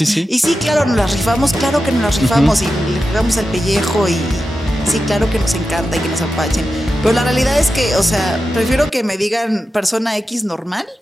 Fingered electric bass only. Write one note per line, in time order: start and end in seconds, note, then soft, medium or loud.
0.98 1.33 A1 loud
1.35 1.52 A1 medium
1.53 2.05 E2 medium
2.09 2.44 D#2 loud
2.46 2.97 D2 medium
3.02 3.19 A1 medium
3.20 3.54 A1 medium
3.57 3.74 A1 medium
3.75 4.27 E2 medium
4.31 4.65 D#2 medium
4.68 5.19 D2 loud
5.23 5.40 A1 medium
5.41 5.75 A1 loud
5.78 5.95 A1 medium
5.96 6.47 E2 medium
6.51 6.85 D#2 loud
6.88 7.39 D2 medium
7.43 7.60 A1 medium
7.61 7.95 A1 loud
7.99 8.16 A1 medium
8.18 8.68 E2 medium
8.72 8.90 D#2 loud